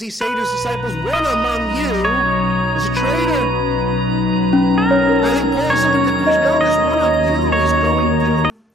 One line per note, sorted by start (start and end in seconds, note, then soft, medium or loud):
0.21 5.64 B1 medium
0.21 5.69 B2 medium
0.21 1.10 B4 medium
0.21 8.50 A#5 medium
0.41 5.69 F#3 medium
0.56 7.02 C#4 medium
0.56 7.89 D#4 medium
1.13 2.04 D#5 medium
2.05 2.99 C#5 medium
2.97 4.77 B4 medium
4.53 8.50 C#4 medium
4.78 5.26 A#4 medium
4.91 6.44 C#5 medium
5.09 6.64 A#4 soft
5.26 5.42 G#4 medium
5.68 8.50 D#2 medium
5.68 8.50 D#3 medium
5.68 6.60 C#5 medium
5.89 8.50 A#3 medium
6.23 8.50 F#4 medium
6.23 8.50 D#5 medium
6.45 8.50 C#5 soft
6.61 7.52 D#5 medium
7.52 8.44 C#5 medium
8.45 8.50 D#5 medium